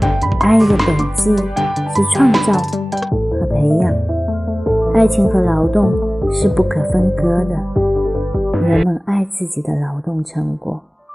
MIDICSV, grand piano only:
0, 0, Header, 1, 2, 480
1, 0, Start_track
1, 0, Key_signature, 0, "minor"
1, 0, Tempo, 387097
1, 25, Time_signature, 4, 2, 24, 8
1, 10955, End_track
2, 0, Start_track
2, 0, Title_t, "Grand piano"
2, 0, Program_c, 0, 0
2, 32, Note_on_c, 0, 79, 98
2, 235, Note_off_c, 0, 79, 0
2, 281, Note_on_c, 0, 83, 83
2, 480, Note_off_c, 0, 83, 0
2, 505, Note_on_c, 0, 84, 89
2, 711, Note_off_c, 0, 84, 0
2, 748, Note_on_c, 0, 86, 74
2, 952, Note_off_c, 0, 86, 0
2, 988, Note_on_c, 0, 84, 93
2, 1192, Note_off_c, 0, 84, 0
2, 1229, Note_on_c, 0, 86, 75
2, 1904, Note_off_c, 0, 86, 0
2, 1938, Note_on_c, 0, 79, 112
2, 2287, Note_off_c, 0, 79, 0
2, 2310, Note_on_c, 0, 81, 68
2, 2408, Note_off_c, 0, 81, 0
2, 2423, Note_on_c, 0, 83, 81
2, 2630, Note_off_c, 0, 83, 0
2, 2670, Note_on_c, 0, 79, 79
2, 2873, Note_off_c, 0, 79, 0
2, 2911, Note_on_c, 0, 83, 89
2, 3114, Note_off_c, 0, 83, 0
2, 3149, Note_on_c, 0, 81, 83
2, 3599, Note_off_c, 0, 81, 0
2, 3627, Note_on_c, 0, 79, 86
2, 3832, Note_off_c, 0, 79, 0
2, 3865, Note_on_c, 0, 69, 79
2, 4071, Note_off_c, 0, 69, 0
2, 4110, Note_on_c, 0, 72, 80
2, 4314, Note_off_c, 0, 72, 0
2, 4346, Note_on_c, 0, 74, 74
2, 4551, Note_off_c, 0, 74, 0
2, 4587, Note_on_c, 0, 76, 77
2, 4792, Note_off_c, 0, 76, 0
2, 4816, Note_on_c, 0, 74, 76
2, 5025, Note_off_c, 0, 74, 0
2, 5068, Note_on_c, 0, 76, 74
2, 5743, Note_off_c, 0, 76, 0
2, 5777, Note_on_c, 0, 69, 107
2, 6126, Note_off_c, 0, 69, 0
2, 6162, Note_on_c, 0, 71, 73
2, 6254, Note_off_c, 0, 71, 0
2, 6267, Note_on_c, 0, 72, 91
2, 6472, Note_off_c, 0, 72, 0
2, 6498, Note_on_c, 0, 69, 72
2, 6707, Note_off_c, 0, 69, 0
2, 6986, Note_on_c, 0, 72, 72
2, 7191, Note_off_c, 0, 72, 0
2, 7224, Note_on_c, 0, 69, 77
2, 7676, Note_off_c, 0, 69, 0
2, 7713, Note_on_c, 0, 67, 92
2, 7915, Note_off_c, 0, 67, 0
2, 7960, Note_on_c, 0, 71, 77
2, 8159, Note_off_c, 0, 71, 0
2, 8187, Note_on_c, 0, 72, 85
2, 8392, Note_off_c, 0, 72, 0
2, 8429, Note_on_c, 0, 74, 71
2, 8633, Note_off_c, 0, 74, 0
2, 8669, Note_on_c, 0, 72, 84
2, 8873, Note_off_c, 0, 72, 0
2, 8910, Note_on_c, 0, 74, 69
2, 9584, Note_off_c, 0, 74, 0
2, 9618, Note_on_c, 0, 67, 104
2, 9966, Note_off_c, 0, 67, 0
2, 9987, Note_on_c, 0, 69, 67
2, 10086, Note_off_c, 0, 69, 0
2, 10102, Note_on_c, 0, 71, 74
2, 10309, Note_off_c, 0, 71, 0
2, 10347, Note_on_c, 0, 67, 73
2, 10552, Note_off_c, 0, 67, 0
2, 10589, Note_on_c, 0, 71, 85
2, 10793, Note_off_c, 0, 71, 0
2, 10827, Note_on_c, 0, 69, 76
2, 10955, Note_off_c, 0, 69, 0
2, 10955, End_track
0, 0, End_of_file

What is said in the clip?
爱的本质是创造和培养，爱情和劳动是不可分割的。人们爱自己的劳动成果，